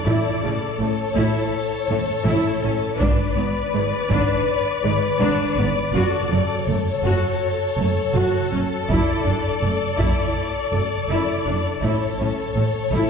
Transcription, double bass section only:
0.07 0.15 A1 medium
0.43 0.51 A1 soft
0.79 0.87 A1 soft
1.16 1.24 A1 medium
1.90 1.98 A1 soft
2.27 2.35 A1 medium
2.64 2.72 A1 soft
3.01 3.09 G#1 medium
3.38 3.46 G#1 soft
3.74 3.82 G#1 soft
4.11 4.19 G#1 medium
4.84 4.92 G#1 soft
5.20 5.28 G#1 medium
5.57 5.65 G#1 soft
5.94 6.02 F#1 medium
6.31 6.39 F#1 soft
6.68 6.76 F#1 soft
7.04 7.12 F#1 medium
7.78 7.86 F#1 soft
8.15 8.23 F#1 medium
8.53 8.61 F#1 soft
8.90 8.98 F#1 medium
9.26 9.34 F#1 soft
9.62 9.70 F#1 soft
10.00 10.08 F#1 soft
10.73 10.81 F#1 soft
11.10 11.18 F#1 soft
11.47 11.55 F#1 soft
11.82 11.90 A1 soft
12.20 12.28 A1 soft
12.55 12.63 A1 soft
12.92 13.00 A1 soft

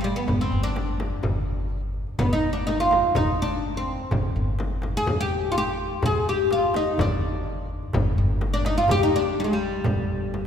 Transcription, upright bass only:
0.00 0.11 G1 medium
0.28 0.48 G1 medium
0.52 1.12 G1 medium
1.23 2.03 G1 medium
2.20 2.99 G1 medium
3.16 3.95 G1 medium
4.11 4.31 G1 medium
4.36 4.95 G1 medium
5.07 5.87 G1 medium
6.03 6.83 G1 medium
6.99 7.78 G1 loud
7.95 8.14 G1 loud
8.18 8.78 G1 loud
8.90 9.69 G1 medium
9.86 10.46 G1 medium

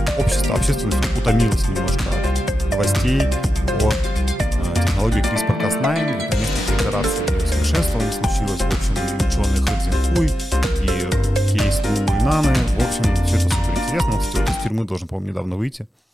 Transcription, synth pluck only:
0.08 0.32 D5 loud
0.31 1.00 C5 medium
1.04 1.29 C5 medium
1.28 1.73 F5 medium
2.48 2.70 C5 loud
2.72 3.19 D5 loud
3.20 3.65 D5 loud
3.68 3.90 C5 medium
3.92 4.37 C5 medium
4.40 4.85 D5 loud
5.84 6.33 E5 medium
6.32 6.81 C5 loud
6.80 7.02 A#4 medium
7.04 7.29 A4 medium
7.28 7.53 A#4 loud
7.52 7.77 C5 medium
7.76 8.25 D5 medium
8.24 9.72 G5 loud
9.68 10.17 F5 loud
10.16 10.65 C5 loud
10.64 10.75 A#4 medium
10.88 11.13 A4 medium
11.12 11.37 A#4 loud
11.36 11.61 C5 medium
11.60 12.09 D5 loud
12.08 13.56 G5 loud
13.52 13.96 A#5 loud
14.00 14.49 A#5 loud
14.48 14.59 G5 loud

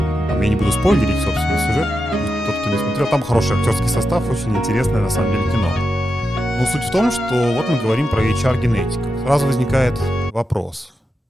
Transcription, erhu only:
0.60 0.92 C#5 medium
0.90 1.38 D#5 loud
1.36 1.83 F#5 loud
1.82 2.14 F5 medium
2.12 3.03 D#5 medium
3.04 3.18 D#5 medium
3.34 3.90 C#5 medium
5.16 5.64 C#5 medium
5.62 5.78 D#5 medium
5.76 6.38 C#5 medium
6.37 6.99 F#5 medium
6.98 7.45 F5 medium
7.43 7.90 D#5 medium
7.88 8.79 C#5 medium
10.00 10.31 C#5 medium

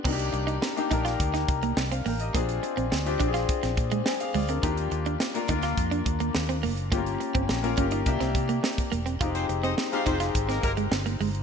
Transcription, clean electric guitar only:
0.04 0.13 C4 medium
0.33 muted clean electric guitar stroke soft
0.47 0.55 D#4 medium
0.62 muted clean electric guitar stroke soft
0.91 0.99 D#4 medium
1.05 1.13 F4 medium
1.34 1.42 D#4 medium
1.49 muted clean electric guitar stroke soft
1.63 1.71 A#3 medium
1.77 muted clean electric guitar stroke soft
1.92 1.99 C4 medium
2.06 2.14 A#3 medium
2.35 2.42 A#3 medium
2.63 muted clean electric guitar stroke soft
2.77 2.85 C4 medium
2.92 muted clean electric guitar stroke soft
3.20 3.28 D4 medium
3.34 3.42 F4 medium
3.63 3.71 C4 medium
3.77 muted clean electric guitar stroke soft
3.92 4.00 G#3 medium
4.06 muted clean electric guitar stroke soft
4.34 4.42 G#3 medium
4.49 4.57 C4 medium
4.63 4.71 D#4 medium
4.92 muted clean electric guitar stroke medium
5.06 5.14 D4 medium
5.21 muted clean electric guitar stroke soft
5.49 5.57 D#4 medium
5.63 5.71 F4 medium
5.91 5.99 D4 medium
6.06 muted clean electric guitar stroke soft
6.20 6.28 A#3 medium
6.35 muted clean electric guitar stroke medium
6.49 6.57 C4 medium
6.63 6.71 A#3 medium
6.92 7.00 A#3 medium
7.20 muted clean electric guitar stroke soft
7.35 7.43 C4 medium
7.49 muted clean electric guitar stroke soft
7.78 7.85 C#4 medium
7.92 8.00 D#4 medium
8.20 8.28 C4 medium
8.35 muted clean electric guitar stroke soft
8.49 8.57 A#3 medium
8.63 muted clean electric guitar stroke soft
8.92 9.00 A#3 medium
9.06 9.14 C4 medium
9.21 9.29 F4 medium
9.49 muted clean electric guitar stroke soft
9.63 9.71 C4 medium
9.78 muted clean electric guitar stroke soft
10.06 10.14 D#4 medium
10.20 10.28 F4 medium
10.49 10.57 C4 medium
10.63 muted clean electric guitar stroke soft
10.77 10.85 G#3 medium
10.91 muted clean electric guitar stroke soft
11.06 11.14 A#3 medium
11.21 11.28 G#3 medium

